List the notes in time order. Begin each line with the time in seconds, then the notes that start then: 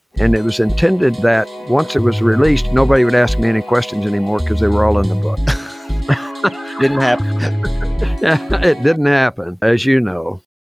0.16 G#1 G#3 F#4 B4, tambourine
0.36 tambourine, triangle
0.49 tambourine
0.69 G#1, tambourine
0.82 tambourine
1.02 tambourine
1.14 tambourine
1.34 tambourine
1.47 tambourine
1.67 tambourine
1.79 tambourine
1.98 G#2, tambourine
2.12 tambourine
2.32 tambourine
2.44 D#1, tambourine
2.64 tambourine
2.77 G#1, tambourine
2.95 tambourine, triangle
3.09 tambourine
3.28 G#1, tambourine
3.42 tambourine
3.61 tambourine
3.75 tambourine
3.94 tambourine
4.07 tambourine
4.26 tambourine
4.39 D#2, tambourine
4.58 tambourine
4.72 tambourine
4.90 tambourine
5.04 G#2, tambourine
5.23 tambourine
5.36 G#1 C#4 E4 G#4, tambourine
5.56 tambourine, triangle
5.70 tambourine
5.89 G#1, tambourine
6.02 tambourine
6.23 tambourine
6.35 tambourine
6.54 tambourine
6.68 tambourine
6.87 tambourine
7.00 tambourine
7.18 G#2, tambourine
7.32 tambourine
7.51 tambourine
7.65 D#1, tambourine
7.84 tambourine
7.97 G#1 F#4, tambourine
8.17 tambourine, triangle
8.30 tambourine
8.49 G#1, tambourine
8.64 tambourine
8.82 tambourine